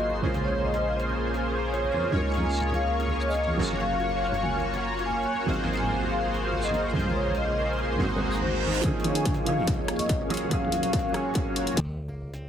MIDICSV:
0, 0, Header, 1, 8, 480
1, 0, Start_track
1, 0, Key_signature, -5, "major"
1, 0, Tempo, 419580
1, 508, Time_signature, 4, 2, 24, 8
1, 13502, End_track
2, 0, Start_track
2, 0, Title_t, "Analog synth pad"
2, 0, Program_c, 0, 89
2, 0, Note_on_c, 0, 70, 80
2, 0, Note_on_c, 0, 77, 75
2, 0, Note_on_c, 0, 84, 94
2, 222, Note_off_c, 0, 70, 0
2, 222, Note_off_c, 0, 77, 0
2, 269, Note_on_c, 0, 70, 83
2, 269, Note_on_c, 0, 80, 77
2, 2391, Note_off_c, 0, 84, 0
2, 2426, Note_on_c, 0, 85, 90
2, 2427, Note_on_c, 0, 77, 77
2, 4070, Note_off_c, 0, 80, 0
2, 4090, Note_off_c, 0, 85, 0
2, 4105, Note_on_c, 0, 85, 90
2, 6223, Note_off_c, 0, 70, 0
2, 6229, Note_off_c, 0, 77, 0
2, 6245, Note_off_c, 0, 85, 0
2, 6268, Note_on_c, 0, 77, 75
2, 6268, Note_on_c, 0, 84, 89
2, 6269, Note_on_c, 0, 70, 83
2, 7931, Note_off_c, 0, 77, 0
2, 7932, Note_off_c, 0, 84, 0
2, 7946, Note_on_c, 0, 80, 78
2, 7947, Note_on_c, 0, 84, 93
2, 9149, Note_on_c, 0, 78, 70
2, 10070, Note_off_c, 0, 70, 0
2, 10086, Note_off_c, 0, 80, 0
2, 10086, Note_off_c, 0, 84, 0
2, 10099, Note_off_c, 0, 78, 0
2, 10108, Note_on_c, 0, 77, 93
2, 10109, Note_on_c, 0, 70, 81
2, 10110, Note_on_c, 0, 61, 84
2, 10110, Note_on_c, 0, 68, 77
2, 11772, Note_off_c, 0, 68, 0
2, 11789, Note_on_c, 0, 54, 78
2, 13502, Note_off_c, 0, 54, 0
2, 13502, Note_off_c, 0, 61, 0
2, 13502, Note_off_c, 0, 70, 0
2, 13502, Note_off_c, 0, 77, 0
2, 13502, End_track
3, 0, Start_track
3, 0, Title_t, "Vibraphone"
3, 0, Program_c, 1, 11
3, 505, Note_on_c, 1, 73, 80
3, 686, Note_off_c, 1, 73, 0
3, 744, Note_on_c, 1, 75, 80
3, 825, Note_off_c, 1, 75, 0
3, 872, Note_on_c, 1, 75, 70
3, 946, Note_off_c, 1, 75, 0
3, 1947, Note_on_c, 1, 73, 86
3, 2428, Note_off_c, 1, 73, 0
3, 2792, Note_on_c, 1, 80, 77
3, 2967, Note_off_c, 1, 80, 0
3, 3147, Note_on_c, 1, 77, 84
3, 3327, Note_off_c, 1, 77, 0
3, 3753, Note_on_c, 1, 75, 83
3, 3928, Note_off_c, 1, 75, 0
3, 4349, Note_on_c, 1, 77, 81
3, 4428, Note_off_c, 1, 77, 0
3, 4476, Note_on_c, 1, 77, 66
3, 4548, Note_off_c, 1, 77, 0
3, 4713, Note_on_c, 1, 77, 84
3, 5046, Note_off_c, 1, 77, 0
3, 5068, Note_on_c, 1, 80, 85
3, 5247, Note_off_c, 1, 80, 0
3, 5786, Note_on_c, 1, 80, 89
3, 5867, Note_off_c, 1, 80, 0
3, 5911, Note_on_c, 1, 80, 70
3, 5986, Note_off_c, 1, 80, 0
3, 6630, Note_on_c, 1, 80, 80
3, 6806, Note_off_c, 1, 80, 0
3, 6987, Note_on_c, 1, 77, 85
3, 7167, Note_off_c, 1, 77, 0
3, 7590, Note_on_c, 1, 75, 86
3, 7766, Note_off_c, 1, 75, 0
3, 8189, Note_on_c, 1, 73, 84
3, 8368, Note_off_c, 1, 73, 0
3, 8429, Note_on_c, 1, 75, 82
3, 8508, Note_off_c, 1, 75, 0
3, 8553, Note_on_c, 1, 75, 69
3, 8627, Note_off_c, 1, 75, 0
3, 9627, Note_on_c, 1, 72, 88
3, 10108, Note_off_c, 1, 72, 0
3, 10471, Note_on_c, 1, 80, 78
3, 10647, Note_off_c, 1, 80, 0
3, 10829, Note_on_c, 1, 77, 89
3, 11008, Note_off_c, 1, 77, 0
3, 11431, Note_on_c, 1, 75, 83
3, 11607, Note_off_c, 1, 75, 0
3, 12027, Note_on_c, 1, 77, 84
3, 12107, Note_off_c, 1, 77, 0
3, 12150, Note_on_c, 1, 77, 69
3, 12225, Note_off_c, 1, 77, 0
3, 12390, Note_on_c, 1, 77, 81
3, 12724, Note_off_c, 1, 77, 0
3, 12744, Note_on_c, 1, 80, 89
3, 12925, Note_off_c, 1, 80, 0
3, 13502, End_track
4, 0, Start_track
4, 0, Title_t, "Analog polysynth"
4, 0, Program_c, 2, 90
4, 0, Note_on_c, 2, 58, 73
4, 0, Note_on_c, 2, 65, 67
4, 0, Note_on_c, 2, 66, 68
4, 0, Note_on_c, 2, 68, 70
4, 0, Note_on_c, 2, 72, 83
4, 239, Note_off_c, 2, 58, 0
4, 240, Note_off_c, 2, 65, 0
4, 240, Note_off_c, 2, 66, 0
4, 240, Note_off_c, 2, 68, 0
4, 240, Note_off_c, 2, 72, 0
4, 268, Note_on_c, 2, 58, 73
4, 268, Note_on_c, 2, 65, 65
4, 268, Note_on_c, 2, 68, 68
4, 268, Note_on_c, 2, 72, 84
4, 269, Note_on_c, 2, 61, 72
4, 2400, Note_off_c, 2, 58, 0
4, 2400, Note_off_c, 2, 65, 0
4, 2400, Note_off_c, 2, 68, 0
4, 2400, Note_off_c, 2, 72, 0
4, 2401, Note_off_c, 2, 61, 0
4, 2427, Note_on_c, 2, 58, 72
4, 2428, Note_on_c, 2, 61, 68
4, 2428, Note_on_c, 2, 65, 66
4, 2428, Note_on_c, 2, 68, 71
4, 2428, Note_on_c, 2, 73, 83
4, 4080, Note_off_c, 2, 58, 0
4, 4080, Note_off_c, 2, 61, 0
4, 4080, Note_off_c, 2, 65, 0
4, 4080, Note_off_c, 2, 68, 0
4, 4080, Note_off_c, 2, 73, 0
4, 4109, Note_on_c, 2, 58, 76
4, 4109, Note_on_c, 2, 61, 68
4, 4109, Note_on_c, 2, 65, 67
4, 4109, Note_on_c, 2, 66, 70
4, 4109, Note_on_c, 2, 73, 83
4, 6241, Note_off_c, 2, 58, 0
4, 6241, Note_off_c, 2, 61, 0
4, 6241, Note_off_c, 2, 65, 0
4, 6241, Note_off_c, 2, 66, 0
4, 6241, Note_off_c, 2, 73, 0
4, 6268, Note_on_c, 2, 65, 66
4, 6268, Note_on_c, 2, 66, 71
4, 6269, Note_on_c, 2, 58, 76
4, 6269, Note_on_c, 2, 68, 71
4, 6269, Note_on_c, 2, 72, 79
4, 7920, Note_off_c, 2, 65, 0
4, 7920, Note_off_c, 2, 66, 0
4, 7921, Note_off_c, 2, 58, 0
4, 7921, Note_off_c, 2, 68, 0
4, 7921, Note_off_c, 2, 72, 0
4, 7948, Note_on_c, 2, 58, 77
4, 7948, Note_on_c, 2, 65, 70
4, 7948, Note_on_c, 2, 68, 69
4, 7948, Note_on_c, 2, 72, 82
4, 7949, Note_on_c, 2, 61, 68
4, 9120, Note_off_c, 2, 58, 0
4, 9120, Note_off_c, 2, 65, 0
4, 9120, Note_off_c, 2, 68, 0
4, 9120, Note_off_c, 2, 72, 0
4, 9121, Note_off_c, 2, 61, 0
4, 9148, Note_on_c, 2, 58, 73
4, 9148, Note_on_c, 2, 63, 68
4, 9148, Note_on_c, 2, 66, 69
4, 9148, Note_on_c, 2, 68, 67
4, 9148, Note_on_c, 2, 72, 85
4, 10080, Note_off_c, 2, 58, 0
4, 10080, Note_off_c, 2, 63, 0
4, 10080, Note_off_c, 2, 66, 0
4, 10080, Note_off_c, 2, 68, 0
4, 10080, Note_off_c, 2, 72, 0
4, 10106, Note_on_c, 2, 65, 68
4, 10107, Note_on_c, 2, 58, 77
4, 10107, Note_on_c, 2, 61, 68
4, 10107, Note_on_c, 2, 68, 70
4, 10107, Note_on_c, 2, 73, 81
4, 10799, Note_off_c, 2, 65, 0
4, 10800, Note_off_c, 2, 58, 0
4, 10800, Note_off_c, 2, 61, 0
4, 10800, Note_off_c, 2, 68, 0
4, 10800, Note_off_c, 2, 73, 0
4, 10826, Note_on_c, 2, 61, 75
4, 10826, Note_on_c, 2, 65, 72
4, 10826, Note_on_c, 2, 68, 74
4, 10826, Note_on_c, 2, 73, 84
4, 10827, Note_on_c, 2, 58, 80
4, 11764, Note_off_c, 2, 58, 0
4, 11764, Note_off_c, 2, 61, 0
4, 11764, Note_off_c, 2, 65, 0
4, 11764, Note_off_c, 2, 68, 0
4, 11764, Note_off_c, 2, 73, 0
4, 11785, Note_on_c, 2, 65, 77
4, 11786, Note_on_c, 2, 58, 81
4, 11786, Note_on_c, 2, 61, 77
4, 11786, Note_on_c, 2, 66, 71
4, 11786, Note_on_c, 2, 73, 90
4, 11999, Note_off_c, 2, 58, 0
4, 11999, Note_off_c, 2, 61, 0
4, 11999, Note_off_c, 2, 65, 0
4, 11999, Note_off_c, 2, 66, 0
4, 11999, Note_off_c, 2, 73, 0
4, 12025, Note_on_c, 2, 58, 78
4, 12025, Note_on_c, 2, 61, 69
4, 12025, Note_on_c, 2, 65, 71
4, 12025, Note_on_c, 2, 66, 71
4, 12025, Note_on_c, 2, 73, 82
4, 12719, Note_off_c, 2, 58, 0
4, 12719, Note_off_c, 2, 61, 0
4, 12719, Note_off_c, 2, 65, 0
4, 12719, Note_off_c, 2, 66, 0
4, 12719, Note_off_c, 2, 73, 0
4, 12745, Note_on_c, 2, 65, 71
4, 12745, Note_on_c, 2, 73, 90
4, 12746, Note_on_c, 2, 58, 82
4, 12746, Note_on_c, 2, 61, 75
4, 12746, Note_on_c, 2, 66, 71
4, 13502, Note_off_c, 2, 58, 0
4, 13502, Note_off_c, 2, 61, 0
4, 13502, Note_off_c, 2, 65, 0
4, 13502, Note_off_c, 2, 66, 0
4, 13502, Note_off_c, 2, 73, 0
4, 13502, End_track
5, 0, Start_track
5, 0, Title_t, "Felt piano"
5, 0, Program_c, 3, 0
5, 0, Control_c, 3, 64, 127
5, 0, Note_on_c, 3, 54, 72
5, 0, Note_on_c, 3, 58, 64
5, 0, Note_on_c, 3, 60, 66
5, 0, Note_on_c, 3, 63, 67
5, 0, Note_on_c, 3, 77, 83
5, 230, Note_off_c, 3, 54, 0
5, 236, Note_off_c, 3, 58, 0
5, 242, Note_off_c, 3, 60, 0
5, 248, Note_off_c, 3, 63, 0
5, 248, Note_on_c, 3, 49, 70
5, 254, Note_off_c, 3, 77, 0
5, 259, Note_on_c, 3, 56, 63
5, 270, Note_on_c, 3, 58, 66
5, 281, Control_c, 3, 64, 0
5, 283, Note_on_c, 3, 70, 67
5, 293, Note_on_c, 3, 65, 77
5, 468, Control_c, 3, 64, 127
5, 2389, Note_off_c, 3, 56, 0
5, 2390, Note_off_c, 3, 49, 0
5, 2401, Note_off_c, 3, 58, 0
5, 2407, Note_on_c, 3, 56, 77
5, 2408, Note_off_c, 3, 70, 0
5, 2413, Note_off_c, 3, 65, 0
5, 2418, Note_on_c, 3, 61, 67
5, 2430, Note_on_c, 3, 63, 67
5, 2440, Note_on_c, 3, 65, 66
5, 2443, Control_c, 3, 64, 0
5, 2452, Note_on_c, 3, 70, 82
5, 2634, Control_c, 3, 64, 127
5, 4070, Note_off_c, 3, 56, 0
5, 4075, Note_off_c, 3, 61, 0
5, 4081, Note_off_c, 3, 63, 0
5, 4086, Note_off_c, 3, 65, 0
5, 4086, Note_on_c, 3, 54, 72
5, 4092, Note_off_c, 3, 70, 0
5, 4098, Note_on_c, 3, 58, 62
5, 4110, Note_on_c, 3, 61, 64
5, 4121, Note_on_c, 3, 77, 62
5, 4124, Control_c, 3, 64, 0
5, 4132, Note_on_c, 3, 68, 79
5, 4335, Control_c, 3, 64, 127
5, 6228, Note_off_c, 3, 54, 0
5, 6235, Note_off_c, 3, 58, 0
5, 6241, Note_off_c, 3, 61, 0
5, 6245, Note_on_c, 3, 54, 73
5, 6247, Note_off_c, 3, 77, 0
5, 6253, Note_off_c, 3, 68, 0
5, 6257, Note_on_c, 3, 58, 70
5, 6267, Note_on_c, 3, 60, 68
5, 6279, Note_on_c, 3, 63, 68
5, 6280, Control_c, 3, 64, 0
5, 6289, Note_on_c, 3, 77, 82
5, 6497, Control_c, 3, 64, 127
5, 7909, Note_off_c, 3, 54, 0
5, 7915, Note_off_c, 3, 58, 0
5, 7920, Note_off_c, 3, 60, 0
5, 7925, Note_on_c, 3, 49, 71
5, 7926, Note_off_c, 3, 63, 0
5, 7931, Note_off_c, 3, 77, 0
5, 7937, Note_on_c, 3, 56, 64
5, 7947, Note_on_c, 3, 58, 64
5, 7959, Note_on_c, 3, 72, 66
5, 7962, Control_c, 3, 64, 0
5, 7972, Note_on_c, 3, 65, 78
5, 8179, Control_c, 3, 64, 127
5, 9109, Note_off_c, 3, 49, 0
5, 9115, Note_off_c, 3, 56, 0
5, 9120, Note_off_c, 3, 58, 0
5, 9126, Note_off_c, 3, 72, 0
5, 9127, Note_on_c, 3, 51, 73
5, 9132, Note_off_c, 3, 65, 0
5, 9139, Note_on_c, 3, 56, 70
5, 9150, Note_on_c, 3, 58, 70
5, 9161, Control_c, 3, 64, 0
5, 9162, Note_on_c, 3, 60, 71
5, 9173, Note_on_c, 3, 66, 85
5, 9356, Control_c, 3, 64, 127
5, 10070, Note_off_c, 3, 51, 0
5, 10076, Note_off_c, 3, 56, 0
5, 10080, Note_off_c, 3, 58, 0
5, 10085, Note_on_c, 3, 53, 90
5, 10087, Note_off_c, 3, 60, 0
5, 10093, Note_off_c, 3, 66, 0
5, 10097, Note_on_c, 3, 58, 80
5, 10109, Note_on_c, 3, 61, 82
5, 10120, Note_on_c, 3, 63, 82
5, 10121, Control_c, 3, 64, 0
5, 10131, Note_on_c, 3, 68, 97
5, 10289, Control_c, 3, 64, 127
5, 10789, Note_off_c, 3, 53, 0
5, 10795, Note_off_c, 3, 58, 0
5, 10801, Note_off_c, 3, 61, 0
5, 10806, Note_off_c, 3, 63, 0
5, 10808, Note_on_c, 3, 53, 69
5, 10812, Note_off_c, 3, 68, 0
5, 10819, Note_on_c, 3, 58, 66
5, 10830, Note_on_c, 3, 61, 61
5, 10842, Note_on_c, 3, 63, 61
5, 10853, Note_on_c, 3, 68, 71
5, 11750, Note_off_c, 3, 53, 0
5, 11756, Note_off_c, 3, 58, 0
5, 11761, Note_off_c, 3, 61, 0
5, 11768, Note_off_c, 3, 63, 0
5, 11773, Note_off_c, 3, 68, 0
5, 11777, Note_on_c, 3, 54, 88
5, 11783, Note_on_c, 3, 58, 76
5, 11788, Note_on_c, 3, 61, 80
5, 11795, Note_on_c, 3, 65, 81
5, 11799, Note_on_c, 3, 68, 97
5, 11804, Control_c, 3, 64, 0
5, 11968, Control_c, 3, 64, 127
5, 11988, Note_off_c, 3, 54, 0
5, 11998, Note_off_c, 3, 58, 0
5, 12000, Note_off_c, 3, 61, 0
5, 12004, Note_off_c, 3, 65, 0
5, 12005, Note_on_c, 3, 54, 87
5, 12006, Note_off_c, 3, 68, 0
5, 12015, Note_on_c, 3, 58, 80
5, 12026, Note_on_c, 3, 61, 80
5, 12039, Note_on_c, 3, 77, 81
5, 12051, Note_on_c, 3, 68, 95
5, 12708, Note_off_c, 3, 54, 0
5, 12714, Note_off_c, 3, 58, 0
5, 12719, Note_off_c, 3, 61, 0
5, 12725, Note_on_c, 3, 54, 80
5, 12726, Note_off_c, 3, 77, 0
5, 12732, Note_off_c, 3, 68, 0
5, 12737, Note_on_c, 3, 58, 73
5, 12748, Note_on_c, 3, 61, 74
5, 12760, Note_on_c, 3, 77, 71
5, 12771, Note_on_c, 3, 68, 88
5, 13502, Note_off_c, 3, 54, 0
5, 13502, Note_off_c, 3, 58, 0
5, 13502, Note_off_c, 3, 61, 0
5, 13502, Note_off_c, 3, 68, 0
5, 13502, Note_off_c, 3, 77, 0
5, 13502, End_track
6, 0, Start_track
6, 0, Title_t, "808-style bass"
6, 0, Program_c, 4, 38
6, 0, Note_on_c, 4, 32, 88
6, 245, Note_off_c, 4, 32, 0
6, 268, Note_on_c, 4, 34, 86
6, 2165, Note_off_c, 4, 34, 0
6, 2427, Note_on_c, 4, 37, 85
6, 4085, Note_off_c, 4, 37, 0
6, 4108, Note_on_c, 4, 30, 81
6, 6005, Note_off_c, 4, 30, 0
6, 6267, Note_on_c, 4, 32, 85
6, 7924, Note_off_c, 4, 32, 0
6, 7948, Note_on_c, 4, 34, 81
6, 9125, Note_off_c, 4, 34, 0
6, 9148, Note_on_c, 4, 32, 90
6, 10085, Note_off_c, 4, 32, 0
6, 13502, End_track
7, 0, Start_track
7, 0, Title_t, "Reverse cymbal"
7, 0, Program_c, 5, 119
7, 9147, Note_on_c, 5, 60, 73
7, 10108, Note_off_c, 5, 60, 0
7, 13502, End_track
8, 0, Start_track
8, 0, Title_t, "Drums"
8, 10107, Note_on_c, 9, 42, 77
8, 10108, Note_on_c, 9, 36, 96
8, 10221, Note_off_c, 9, 42, 0
8, 10222, Note_off_c, 9, 36, 0
8, 10346, Note_on_c, 9, 42, 64
8, 10461, Note_off_c, 9, 42, 0
8, 10470, Note_on_c, 9, 42, 66
8, 10585, Note_off_c, 9, 42, 0
8, 10587, Note_on_c, 9, 42, 77
8, 10588, Note_on_c, 9, 36, 90
8, 10701, Note_off_c, 9, 42, 0
8, 10702, Note_off_c, 9, 36, 0
8, 10827, Note_on_c, 9, 42, 62
8, 10942, Note_off_c, 9, 42, 0
8, 11067, Note_on_c, 9, 42, 76
8, 11068, Note_on_c, 9, 36, 91
8, 11182, Note_off_c, 9, 36, 0
8, 11182, Note_off_c, 9, 42, 0
8, 11306, Note_on_c, 9, 37, 62
8, 11306, Note_on_c, 9, 42, 67
8, 11421, Note_off_c, 9, 37, 0
8, 11421, Note_off_c, 9, 42, 0
8, 11431, Note_on_c, 9, 42, 65
8, 11545, Note_off_c, 9, 42, 0
8, 11547, Note_on_c, 9, 42, 80
8, 11548, Note_on_c, 9, 36, 99
8, 11661, Note_off_c, 9, 42, 0
8, 11662, Note_off_c, 9, 36, 0
8, 11787, Note_on_c, 9, 42, 49
8, 11827, Note_off_c, 9, 42, 0
8, 11827, Note_on_c, 9, 42, 67
8, 11865, Note_off_c, 9, 42, 0
8, 11865, Note_on_c, 9, 42, 81
8, 11980, Note_off_c, 9, 42, 0
8, 12025, Note_on_c, 9, 42, 74
8, 12027, Note_on_c, 9, 36, 94
8, 12140, Note_off_c, 9, 42, 0
8, 12142, Note_off_c, 9, 36, 0
8, 12266, Note_on_c, 9, 42, 66
8, 12381, Note_off_c, 9, 42, 0
8, 12390, Note_on_c, 9, 42, 66
8, 12504, Note_off_c, 9, 42, 0
8, 12506, Note_on_c, 9, 42, 72
8, 12507, Note_on_c, 9, 36, 93
8, 12621, Note_off_c, 9, 36, 0
8, 12621, Note_off_c, 9, 42, 0
8, 12747, Note_on_c, 9, 37, 70
8, 12747, Note_on_c, 9, 42, 63
8, 12861, Note_off_c, 9, 37, 0
8, 12861, Note_off_c, 9, 42, 0
8, 12986, Note_on_c, 9, 42, 73
8, 12987, Note_on_c, 9, 36, 92
8, 13101, Note_off_c, 9, 36, 0
8, 13101, Note_off_c, 9, 42, 0
8, 13226, Note_on_c, 9, 42, 68
8, 13340, Note_off_c, 9, 42, 0
8, 13351, Note_on_c, 9, 42, 61
8, 13465, Note_off_c, 9, 42, 0
8, 13466, Note_on_c, 9, 42, 78
8, 13467, Note_on_c, 9, 36, 97
8, 13502, Note_off_c, 9, 36, 0
8, 13502, Note_off_c, 9, 42, 0
8, 13502, End_track
0, 0, End_of_file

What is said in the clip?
その営業禁止とか外出禁止とか、そういうのもなんかできないらしいですね、日本は。だからその結局何をやってたかっていうと、あの